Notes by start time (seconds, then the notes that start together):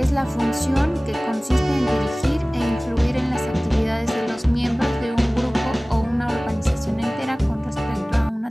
0.02 D2 D4, kick, closed hi-hat
0.21 A3 C#4 E4
0.39 F#3 A3 D4 F#4 A4, closed hi-hat
0.59 E2, closed hi-hat
0.76 D2 C#4, kick, cross-stick, closed hi-hat
0.95 closed hi-hat
1.13 D4 F#4 A4, closed hi-hat
1.32 F#4 A4, closed hi-hat
1.50 D2 A3 D4 F#4, kick, closed hi-hat
1.86 C#2 D4 F#4 A4, closed hi-hat
2.06 D4 F#4 A4, closed hi-hat
2.23 C#2 E4, kick, cross-stick, closed hi-hat
2.60 D4 F#4 A4, closed hi-hat
2.80 F#4 A4, closed hi-hat
2.97 D2 D4, kick, snare
3.17 snare
3.33 D4 F#4 A4
3.54 E2, snare
3.70 D2, kick, snare
4.07 D4 F#4 A4, snare
4.26 F#4 A4, snare
4.44 D2, kick
4.64 snare
4.80 C#2 D4 F#4 A4, snare
5.00 D4 F#4 A4
5.18 C#2 A3, kick, snare
5.37 snare
5.54 D4 F#4 A4, snare
5.74 F#4 A4, snare
5.91 D2 B3, kick, closed hi-hat
6.28 C#4 D4 F#4 A4, closed hi-hat
6.48 E2, closed hi-hat
6.65 D2, kick, cross-stick, closed hi-hat
6.84 closed hi-hat
7.02 D4 F#4 A4, closed hi-hat
7.22 D4 F#4 A4, closed hi-hat
7.39 D2 D4, kick, closed hi-hat
7.76 C#2 D4 F#4 A4, closed hi-hat
7.95 muted clean electric guitar stroke, closed hi-hat
8.12 C#2, kick, cross-stick, closed hi-hat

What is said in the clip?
es la función que consiste en dirigir e influir en las actividades de los miembros de un grupo o una organización entera con respecto a una